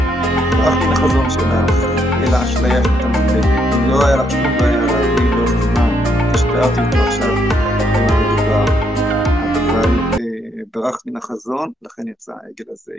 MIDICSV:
0, 0, Header, 1, 7, 480
1, 0, Start_track
1, 0, Tempo, 582524
1, 1867, Time_signature, 4, 2, 24, 8
1, 8386, End_track
2, 0, Start_track
2, 0, Title_t, "Synth arpeggio sound"
2, 0, Program_c, 0, 84
2, 70, Note_on_c, 0, 77, 73
2, 140, Note_off_c, 0, 77, 0
2, 189, Note_on_c, 0, 75, 79
2, 235, Note_off_c, 0, 75, 0
2, 300, Note_on_c, 0, 67, 102
2, 332, Note_off_c, 0, 67, 0
2, 545, Note_on_c, 0, 72, 96
2, 574, Note_off_c, 0, 72, 0
2, 661, Note_on_c, 0, 72, 101
2, 692, Note_off_c, 0, 72, 0
2, 783, Note_on_c, 0, 72, 71
2, 813, Note_off_c, 0, 72, 0
2, 905, Note_on_c, 0, 79, 75
2, 954, Note_off_c, 0, 79, 0
2, 1026, Note_on_c, 0, 60, 72
2, 1074, Note_off_c, 0, 60, 0
2, 1142, Note_on_c, 0, 84, 72
2, 1192, Note_off_c, 0, 84, 0
2, 1386, Note_on_c, 0, 84, 77
2, 1415, Note_off_c, 0, 84, 0
2, 1505, Note_on_c, 0, 72, 108
2, 1553, Note_off_c, 0, 72, 0
2, 1626, Note_on_c, 0, 79, 100
2, 1697, Note_off_c, 0, 79, 0
2, 1746, Note_on_c, 0, 72, 74
2, 1794, Note_off_c, 0, 72, 0
2, 1868, Note_on_c, 0, 72, 81
2, 1915, Note_off_c, 0, 72, 0
2, 1987, Note_on_c, 0, 77, 78
2, 2058, Note_off_c, 0, 77, 0
2, 2108, Note_on_c, 0, 75, 77
2, 2155, Note_off_c, 0, 75, 0
2, 2229, Note_on_c, 0, 67, 107
2, 2257, Note_off_c, 0, 67, 0
2, 2468, Note_on_c, 0, 72, 103
2, 2496, Note_off_c, 0, 72, 0
2, 2588, Note_on_c, 0, 72, 101
2, 2616, Note_off_c, 0, 72, 0
2, 2703, Note_on_c, 0, 72, 74
2, 2733, Note_off_c, 0, 72, 0
2, 2823, Note_on_c, 0, 79, 76
2, 2872, Note_off_c, 0, 79, 0
2, 2945, Note_on_c, 0, 60, 79
2, 2993, Note_off_c, 0, 60, 0
2, 3063, Note_on_c, 0, 75, 75
2, 3112, Note_off_c, 0, 75, 0
2, 3303, Note_on_c, 0, 84, 107
2, 3352, Note_off_c, 0, 84, 0
2, 3419, Note_on_c, 0, 84, 78
2, 3494, Note_off_c, 0, 84, 0
2, 3662, Note_on_c, 0, 77, 100
2, 3693, Note_off_c, 0, 77, 0
2, 3782, Note_on_c, 0, 72, 84
2, 3832, Note_off_c, 0, 72, 0
2, 3902, Note_on_c, 0, 77, 74
2, 3975, Note_off_c, 0, 77, 0
2, 4017, Note_on_c, 0, 74, 80
2, 4069, Note_off_c, 0, 74, 0
2, 4139, Note_on_c, 0, 67, 105
2, 4171, Note_off_c, 0, 67, 0
2, 4378, Note_on_c, 0, 72, 102
2, 4411, Note_off_c, 0, 72, 0
2, 4501, Note_on_c, 0, 72, 94
2, 4532, Note_off_c, 0, 72, 0
2, 4622, Note_on_c, 0, 72, 77
2, 4653, Note_off_c, 0, 72, 0
2, 4744, Note_on_c, 0, 79, 80
2, 4793, Note_off_c, 0, 79, 0
2, 4865, Note_on_c, 0, 60, 79
2, 4913, Note_off_c, 0, 60, 0
2, 4986, Note_on_c, 0, 74, 76
2, 5034, Note_off_c, 0, 74, 0
2, 5225, Note_on_c, 0, 84, 94
2, 5273, Note_off_c, 0, 84, 0
2, 5347, Note_on_c, 0, 84, 80
2, 5418, Note_off_c, 0, 84, 0
2, 5584, Note_on_c, 0, 77, 97
2, 5614, Note_off_c, 0, 77, 0
2, 5702, Note_on_c, 0, 72, 80
2, 5752, Note_off_c, 0, 72, 0
2, 5821, Note_on_c, 0, 77, 78
2, 5895, Note_off_c, 0, 77, 0
2, 5945, Note_on_c, 0, 75, 81
2, 5994, Note_off_c, 0, 75, 0
2, 6067, Note_on_c, 0, 67, 107
2, 6096, Note_off_c, 0, 67, 0
2, 6307, Note_on_c, 0, 72, 96
2, 6336, Note_off_c, 0, 72, 0
2, 6422, Note_on_c, 0, 72, 96
2, 6453, Note_off_c, 0, 72, 0
2, 6545, Note_on_c, 0, 72, 71
2, 6574, Note_off_c, 0, 72, 0
2, 6662, Note_on_c, 0, 79, 83
2, 6712, Note_off_c, 0, 79, 0
2, 6782, Note_on_c, 0, 60, 75
2, 6832, Note_off_c, 0, 60, 0
2, 6902, Note_on_c, 0, 75, 78
2, 6952, Note_off_c, 0, 75, 0
2, 7143, Note_on_c, 0, 84, 98
2, 7192, Note_off_c, 0, 84, 0
2, 7263, Note_on_c, 0, 84, 76
2, 7336, Note_off_c, 0, 84, 0
2, 7501, Note_on_c, 0, 77, 99
2, 7532, Note_off_c, 0, 77, 0
2, 7621, Note_on_c, 0, 72, 77
2, 7671, Note_off_c, 0, 72, 0
2, 7740, Note_on_c, 0, 77, 71
2, 7815, Note_off_c, 0, 77, 0
2, 7864, Note_on_c, 0, 75, 83
2, 7913, Note_off_c, 0, 75, 0
2, 7980, Note_on_c, 0, 67, 99
2, 8012, Note_off_c, 0, 67, 0
2, 8222, Note_on_c, 0, 72, 97
2, 8253, Note_off_c, 0, 72, 0
2, 8343, Note_on_c, 0, 72, 92
2, 8373, Note_off_c, 0, 72, 0
2, 8386, End_track
3, 0, Start_track
3, 0, Title_t, "Grand piano"
3, 0, Program_c, 1, 0
3, 0, Note_on_c, 1, 65, 75
3, 122, Control_c, 1, 64, 127
3, 176, Note_off_c, 1, 65, 0
3, 189, Note_on_c, 1, 68, 82
3, 325, Note_off_c, 1, 68, 0
3, 432, Note_on_c, 1, 60, 79
3, 566, Note_off_c, 1, 60, 0
3, 903, Note_on_c, 1, 63, 77
3, 1042, Note_off_c, 1, 63, 0
3, 1147, Note_on_c, 1, 65, 72
3, 1375, Note_off_c, 1, 65, 0
3, 1386, Note_on_c, 1, 68, 74
3, 1614, Note_off_c, 1, 68, 0
3, 1620, Note_on_c, 1, 60, 81
3, 1851, Note_off_c, 1, 60, 0
3, 1867, Note_on_c, 1, 58, 74
3, 1878, Control_c, 1, 64, 0
3, 2004, Note_off_c, 1, 58, 0
3, 2013, Control_c, 1, 64, 127
3, 2345, Note_on_c, 1, 60, 73
3, 2483, Note_off_c, 1, 60, 0
3, 2589, Note_on_c, 1, 63, 73
3, 2816, Note_off_c, 1, 63, 0
3, 2829, Note_on_c, 1, 67, 85
3, 3056, Note_off_c, 1, 67, 0
3, 3065, Note_on_c, 1, 58, 73
3, 3294, Note_off_c, 1, 58, 0
3, 3546, Note_on_c, 1, 60, 78
3, 3774, Note_off_c, 1, 60, 0
3, 3786, Note_on_c, 1, 65, 73
3, 3798, Control_c, 1, 64, 0
3, 3959, Control_c, 1, 64, 127
3, 4015, Note_off_c, 1, 65, 0
3, 4036, Note_on_c, 1, 68, 75
3, 4168, Note_off_c, 1, 68, 0
3, 4266, Note_on_c, 1, 58, 79
3, 4403, Note_off_c, 1, 58, 0
3, 4508, Note_on_c, 1, 58, 77
3, 4736, Note_off_c, 1, 58, 0
3, 4748, Note_on_c, 1, 62, 79
3, 4884, Note_off_c, 1, 62, 0
3, 4987, Note_on_c, 1, 65, 70
3, 5215, Note_off_c, 1, 65, 0
3, 5225, Note_on_c, 1, 68, 81
3, 5454, Note_off_c, 1, 68, 0
3, 5467, Note_on_c, 1, 58, 80
3, 5695, Note_off_c, 1, 58, 0
3, 5709, Note_on_c, 1, 60, 74
3, 5718, Control_c, 1, 64, 0
3, 5845, Note_off_c, 1, 60, 0
3, 5864, Control_c, 1, 64, 127
3, 6184, Note_on_c, 1, 63, 74
3, 6323, Note_off_c, 1, 63, 0
3, 6429, Note_on_c, 1, 67, 75
3, 6656, Note_off_c, 1, 67, 0
3, 6666, Note_on_c, 1, 68, 84
3, 6895, Note_off_c, 1, 68, 0
3, 6905, Note_on_c, 1, 60, 75
3, 7134, Note_off_c, 1, 60, 0
3, 7382, Note_on_c, 1, 63, 78
3, 7613, Note_off_c, 1, 63, 0
3, 7628, Note_on_c, 1, 65, 79
3, 7638, Control_c, 1, 64, 0
3, 7781, Control_c, 1, 64, 127
3, 7855, Note_off_c, 1, 65, 0
3, 7870, Note_on_c, 1, 68, 83
3, 8005, Note_off_c, 1, 68, 0
3, 8105, Note_on_c, 1, 60, 78
3, 8243, Note_off_c, 1, 60, 0
3, 8340, Note_on_c, 1, 60, 78
3, 8386, Note_off_c, 1, 60, 0
3, 8386, End_track
4, 0, Start_track
4, 0, Title_t, "Cello"
4, 0, Program_c, 2, 42
4, 0, Note_on_c, 2, 60, 127
4, 1627, Note_off_c, 2, 60, 0
4, 2126, Note_on_c, 2, 55, 82
4, 2342, Note_on_c, 2, 58, 97
4, 2355, Note_off_c, 2, 55, 0
4, 2822, Note_on_c, 2, 60, 106
4, 2834, Note_off_c, 2, 58, 0
4, 3304, Note_off_c, 2, 60, 0
4, 3542, Note_on_c, 2, 63, 108
4, 3785, Note_on_c, 2, 62, 117
4, 3798, Note_off_c, 2, 63, 0
4, 4019, Note_on_c, 2, 60, 113
4, 4031, Note_off_c, 2, 62, 0
4, 4499, Note_on_c, 2, 58, 90
4, 4511, Note_off_c, 2, 60, 0
4, 4738, Note_off_c, 2, 58, 0
4, 4743, Note_on_c, 2, 56, 91
4, 5432, Note_off_c, 2, 56, 0
4, 5713, Note_on_c, 2, 68, 121
4, 5933, Note_off_c, 2, 68, 0
4, 5941, Note_on_c, 2, 67, 107
4, 6186, Note_on_c, 2, 65, 109
4, 6198, Note_off_c, 2, 67, 0
4, 6425, Note_on_c, 2, 63, 102
4, 6438, Note_off_c, 2, 65, 0
4, 6661, Note_on_c, 2, 65, 115
4, 6673, Note_off_c, 2, 63, 0
4, 6896, Note_on_c, 2, 63, 99
4, 6908, Note_off_c, 2, 65, 0
4, 7377, Note_on_c, 2, 60, 96
4, 7389, Note_off_c, 2, 63, 0
4, 7619, Note_on_c, 2, 62, 114
4, 7631, Note_off_c, 2, 60, 0
4, 8110, Note_on_c, 2, 60, 93
4, 8122, Note_off_c, 2, 62, 0
4, 8352, Note_on_c, 2, 56, 80
4, 8364, Note_off_c, 2, 60, 0
4, 8386, Note_off_c, 2, 56, 0
4, 8386, End_track
5, 0, Start_track
5, 0, Title_t, "Double bass section"
5, 0, Program_c, 3, 48
5, 0, Note_on_c, 3, 29, 89
5, 1845, Note_off_c, 3, 29, 0
5, 1869, Note_on_c, 3, 36, 96
5, 3764, Note_off_c, 3, 36, 0
5, 3789, Note_on_c, 3, 34, 97
5, 5684, Note_off_c, 3, 34, 0
5, 5706, Note_on_c, 3, 32, 91
5, 7602, Note_off_c, 3, 32, 0
5, 7625, Note_on_c, 3, 29, 91
5, 8386, Note_off_c, 3, 29, 0
5, 8386, End_track
6, 0, Start_track
6, 0, Title_t, "Swell"
6, 0, Program_c, 4, 103
6, 906, Note_on_c, 4, 60, 64
6, 1866, Note_off_c, 4, 60, 0
6, 8386, End_track
7, 0, Start_track
7, 0, Title_t, "Drums"
7, 193, Note_on_c, 9, 82, 63
7, 276, Note_off_c, 9, 82, 0
7, 313, Note_on_c, 9, 77, 69
7, 313, Note_on_c, 9, 82, 28
7, 395, Note_off_c, 9, 77, 0
7, 395, Note_off_c, 9, 82, 0
7, 428, Note_on_c, 9, 36, 105
7, 431, Note_on_c, 9, 37, 105
7, 431, Note_on_c, 9, 82, 42
7, 510, Note_off_c, 9, 36, 0
7, 513, Note_off_c, 9, 37, 0
7, 513, Note_off_c, 9, 82, 0
7, 669, Note_on_c, 9, 77, 66
7, 669, Note_on_c, 9, 82, 57
7, 752, Note_off_c, 9, 77, 0
7, 752, Note_off_c, 9, 82, 0
7, 789, Note_on_c, 9, 82, 42
7, 871, Note_off_c, 9, 82, 0
7, 908, Note_on_c, 9, 36, 100
7, 910, Note_on_c, 9, 82, 42
7, 990, Note_off_c, 9, 36, 0
7, 992, Note_off_c, 9, 82, 0
7, 1028, Note_on_c, 9, 77, 66
7, 1110, Note_off_c, 9, 77, 0
7, 1144, Note_on_c, 9, 82, 61
7, 1226, Note_off_c, 9, 82, 0
7, 1386, Note_on_c, 9, 37, 89
7, 1386, Note_on_c, 9, 77, 65
7, 1386, Note_on_c, 9, 82, 39
7, 1387, Note_on_c, 9, 36, 101
7, 1469, Note_off_c, 9, 37, 0
7, 1469, Note_off_c, 9, 77, 0
7, 1469, Note_off_c, 9, 82, 0
7, 1470, Note_off_c, 9, 36, 0
7, 1630, Note_on_c, 9, 82, 62
7, 1713, Note_off_c, 9, 82, 0
7, 1749, Note_on_c, 9, 77, 69
7, 1831, Note_off_c, 9, 77, 0
7, 1866, Note_on_c, 9, 36, 98
7, 1869, Note_on_c, 9, 49, 78
7, 1869, Note_on_c, 9, 77, 68
7, 1948, Note_off_c, 9, 36, 0
7, 1951, Note_off_c, 9, 49, 0
7, 1951, Note_off_c, 9, 77, 0
7, 2108, Note_on_c, 9, 82, 67
7, 2191, Note_off_c, 9, 82, 0
7, 2227, Note_on_c, 9, 77, 70
7, 2227, Note_on_c, 9, 82, 30
7, 2309, Note_off_c, 9, 77, 0
7, 2309, Note_off_c, 9, 82, 0
7, 2344, Note_on_c, 9, 36, 108
7, 2347, Note_on_c, 9, 37, 108
7, 2347, Note_on_c, 9, 82, 45
7, 2427, Note_off_c, 9, 36, 0
7, 2430, Note_off_c, 9, 37, 0
7, 2430, Note_off_c, 9, 82, 0
7, 2587, Note_on_c, 9, 77, 67
7, 2587, Note_on_c, 9, 82, 57
7, 2670, Note_off_c, 9, 77, 0
7, 2670, Note_off_c, 9, 82, 0
7, 2706, Note_on_c, 9, 82, 46
7, 2788, Note_off_c, 9, 82, 0
7, 2824, Note_on_c, 9, 82, 45
7, 2825, Note_on_c, 9, 36, 107
7, 2907, Note_off_c, 9, 36, 0
7, 2907, Note_off_c, 9, 82, 0
7, 2945, Note_on_c, 9, 77, 66
7, 3027, Note_off_c, 9, 77, 0
7, 3064, Note_on_c, 9, 82, 62
7, 3146, Note_off_c, 9, 82, 0
7, 3304, Note_on_c, 9, 37, 96
7, 3304, Note_on_c, 9, 77, 68
7, 3304, Note_on_c, 9, 82, 41
7, 3305, Note_on_c, 9, 36, 105
7, 3386, Note_off_c, 9, 37, 0
7, 3386, Note_off_c, 9, 77, 0
7, 3386, Note_off_c, 9, 82, 0
7, 3387, Note_off_c, 9, 36, 0
7, 3545, Note_on_c, 9, 82, 66
7, 3628, Note_off_c, 9, 82, 0
7, 3663, Note_on_c, 9, 77, 70
7, 3745, Note_off_c, 9, 77, 0
7, 3785, Note_on_c, 9, 36, 101
7, 3868, Note_off_c, 9, 36, 0
7, 4024, Note_on_c, 9, 77, 66
7, 4024, Note_on_c, 9, 82, 66
7, 4107, Note_off_c, 9, 77, 0
7, 4107, Note_off_c, 9, 82, 0
7, 4144, Note_on_c, 9, 82, 30
7, 4226, Note_off_c, 9, 82, 0
7, 4262, Note_on_c, 9, 37, 101
7, 4262, Note_on_c, 9, 82, 45
7, 4265, Note_on_c, 9, 36, 114
7, 4345, Note_off_c, 9, 37, 0
7, 4345, Note_off_c, 9, 82, 0
7, 4347, Note_off_c, 9, 36, 0
7, 4385, Note_on_c, 9, 77, 72
7, 4467, Note_off_c, 9, 77, 0
7, 4505, Note_on_c, 9, 82, 63
7, 4587, Note_off_c, 9, 82, 0
7, 4626, Note_on_c, 9, 82, 44
7, 4708, Note_off_c, 9, 82, 0
7, 4744, Note_on_c, 9, 36, 110
7, 4747, Note_on_c, 9, 77, 70
7, 4747, Note_on_c, 9, 82, 46
7, 4826, Note_off_c, 9, 36, 0
7, 4830, Note_off_c, 9, 77, 0
7, 4830, Note_off_c, 9, 82, 0
7, 4989, Note_on_c, 9, 82, 67
7, 5071, Note_off_c, 9, 82, 0
7, 5106, Note_on_c, 9, 77, 70
7, 5188, Note_off_c, 9, 77, 0
7, 5224, Note_on_c, 9, 36, 106
7, 5226, Note_on_c, 9, 37, 97
7, 5226, Note_on_c, 9, 82, 44
7, 5307, Note_off_c, 9, 36, 0
7, 5309, Note_off_c, 9, 37, 0
7, 5309, Note_off_c, 9, 82, 0
7, 5463, Note_on_c, 9, 77, 70
7, 5463, Note_on_c, 9, 82, 67
7, 5546, Note_off_c, 9, 77, 0
7, 5546, Note_off_c, 9, 82, 0
7, 5704, Note_on_c, 9, 36, 109
7, 5787, Note_off_c, 9, 36, 0
7, 5825, Note_on_c, 9, 77, 63
7, 5907, Note_off_c, 9, 77, 0
7, 5945, Note_on_c, 9, 82, 70
7, 6027, Note_off_c, 9, 82, 0
7, 6064, Note_on_c, 9, 82, 30
7, 6147, Note_off_c, 9, 82, 0
7, 6184, Note_on_c, 9, 36, 114
7, 6184, Note_on_c, 9, 37, 105
7, 6184, Note_on_c, 9, 77, 69
7, 6184, Note_on_c, 9, 82, 49
7, 6266, Note_off_c, 9, 36, 0
7, 6266, Note_off_c, 9, 37, 0
7, 6266, Note_off_c, 9, 77, 0
7, 6266, Note_off_c, 9, 82, 0
7, 6423, Note_on_c, 9, 82, 68
7, 6505, Note_off_c, 9, 82, 0
7, 6545, Note_on_c, 9, 77, 69
7, 6545, Note_on_c, 9, 82, 46
7, 6628, Note_off_c, 9, 77, 0
7, 6628, Note_off_c, 9, 82, 0
7, 6664, Note_on_c, 9, 36, 123
7, 6666, Note_on_c, 9, 82, 46
7, 6746, Note_off_c, 9, 36, 0
7, 6749, Note_off_c, 9, 82, 0
7, 6904, Note_on_c, 9, 77, 65
7, 6904, Note_on_c, 9, 82, 69
7, 6986, Note_off_c, 9, 77, 0
7, 6986, Note_off_c, 9, 82, 0
7, 7144, Note_on_c, 9, 36, 109
7, 7146, Note_on_c, 9, 37, 98
7, 7146, Note_on_c, 9, 82, 43
7, 7227, Note_off_c, 9, 36, 0
7, 7229, Note_off_c, 9, 37, 0
7, 7229, Note_off_c, 9, 82, 0
7, 7264, Note_on_c, 9, 77, 66
7, 7346, Note_off_c, 9, 77, 0
7, 7387, Note_on_c, 9, 82, 68
7, 7469, Note_off_c, 9, 82, 0
7, 7624, Note_on_c, 9, 36, 104
7, 7626, Note_on_c, 9, 77, 63
7, 7706, Note_off_c, 9, 36, 0
7, 7709, Note_off_c, 9, 77, 0
7, 7864, Note_on_c, 9, 82, 62
7, 7947, Note_off_c, 9, 82, 0
7, 7986, Note_on_c, 9, 77, 64
7, 7986, Note_on_c, 9, 82, 29
7, 8068, Note_off_c, 9, 77, 0
7, 8068, Note_off_c, 9, 82, 0
7, 8103, Note_on_c, 9, 36, 112
7, 8108, Note_on_c, 9, 37, 100
7, 8108, Note_on_c, 9, 82, 46
7, 8185, Note_off_c, 9, 36, 0
7, 8190, Note_off_c, 9, 37, 0
7, 8190, Note_off_c, 9, 82, 0
7, 8343, Note_on_c, 9, 77, 65
7, 8343, Note_on_c, 9, 82, 62
7, 8386, Note_off_c, 9, 77, 0
7, 8386, Note_off_c, 9, 82, 0
7, 8386, End_track
0, 0, End_of_file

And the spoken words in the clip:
ברחת מן החזון שלך, אל האשליה שנתן לך בנט. לא היה לך שום בעיה להבין לאורך הזמן, כפי שתיארתי אותו עכשיו, במה מדובר. אבל אה, ברחת מן החזון, לכן יצא העגל הזה.